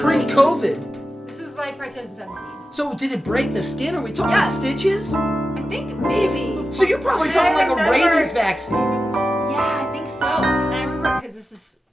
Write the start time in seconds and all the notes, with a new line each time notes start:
0.00 A2 B3 C4 D4 E5 A5
0.05 G4 A4
2.27 B5 C6
2.33 D6 G6
3.26 D2 A3 D4
3.30 E4
4.18 D2 A3 D4
4.23 E4 F5 A#5 D6 F6
5.08 D2 A3 D4
5.13 E4 E5 A5 C6 E6
5.99 C2 A#3 D4
6.03 E4 G4 C5 F5 A5 C6
7.41 A#4 E5 G5 A#5
7.85 A4 D5 F5 A5
8.68 A2 G3 C4
8.72 E4 B4 C5 F#5 A5 C6
9.14 D5 G5 B5 D6
9.58 E5 A5 C6 E6
10.21 F#5 B5 D6 F#6
10.38 C2 G3 C4
10.42 D#4 D5 A#5 D#6 G6 A#6
11.05 G5 C6 D#6 G6
11.18 D#2